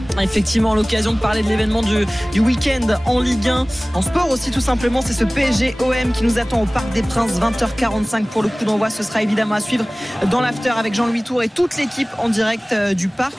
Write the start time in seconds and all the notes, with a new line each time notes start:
0.09 D2 D3 A3 D4 F4 A4, kick, shaker
0.22 A4, shaker
0.34 D4, open hi-hat, shaker
0.47 D5, shaker
0.59 D4, kick, shaker
0.72 A4, shaker
0.84 D4, open hi-hat, shaker
0.96 D5, shaker
1.09 D4, kick, shaker
1.21 A4, shaker
1.33 D4, open hi-hat, shaker
1.46 G4 D5, shaker
1.58 D4, kick, shaker
1.71 D5, shaker
1.83 D4, open hi-hat, shaker
1.96 D5, shaker
2.08 D4 F4, kick, shaker
2.20 A4, shaker
2.33 D4, open hi-hat, shaker
2.45 D5, shaker
2.57 D4, kick, shaker
2.70 A4, shaker
2.82 D4, open hi-hat, shaker
2.95 D5, shaker
3.07 D4, kick, shaker
3.19 F4 A4, shaker
3.32 D4, open hi-hat, shaker
3.44 E4 D5, shaker
3.56 D4, kick, shaker
3.69 D5, shaker
3.81 D4, open hi-hat, shaker
3.94 D5, shaker
4.06 A1 C3 C4 E4, kick, shaker
4.19 A4, shaker
4.31 C4, open hi-hat, shaker
4.43 C5, shaker
4.56 C4, kick, shaker
4.68 A4, shaker
4.80 C4, open hi-hat, shaker
4.93 C5, shaker
5.05 C4, kick, shaker
5.18 E4 A4, shaker
5.30 C4, open hi-hat, shaker
5.43 D4 C5, shaker
5.55 C4, kick, shaker
5.67 C5, shaker
5.80 C4, open hi-hat, shaker
5.92 C5, shaker
6.04 C4 A4, kick, shaker
6.17 A4, shaker
6.29 C4, open hi-hat, shaker
6.42 C5, shaker
6.54 C4, kick, shaker
6.67 A4, shaker
6.79 C4, open hi-hat, shaker
6.91 C5, shaker
7.03 C4, kick, shaker
7.16 A4 B4, shaker
7.28 C4, open hi-hat, shaker
7.41 C5 D5, shaker
7.53 C4, shaker
7.66 C5, shaker
7.78 C4, open hi-hat, shaker
7.91 C5, shaker
8.03 D3 A3 D4 F4
8.16 A4
8.28 D4
8.40 D3 A3 D4 D5
8.53 D4
8.65 A4
8.77 D4
8.90 D5
9.02 D4
9.15 A4
9.27 D4
9.39 D5
9.52 D4
9.64 D5
9.76 D4
9.89 D5
10.01 B3 D4
10.14 A4
10.26 D4
10.39 D3 A3 D4 D5
10.51 D4
10.63 A4
10.75 D4
10.88 D5
11.00 D4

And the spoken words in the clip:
Effectivement, l'occasion de parler de l'événement du, week-end en Ligue 1. En sport aussi, tout simplement, c'est ce PSG OM qui nous attend au Parc des Princes, 20h45 pour le coup d'envoi. Ce sera évidemment à suivre dans l'after avec Jean-Louis Tour et toute l'équipe en direct euh, du parc.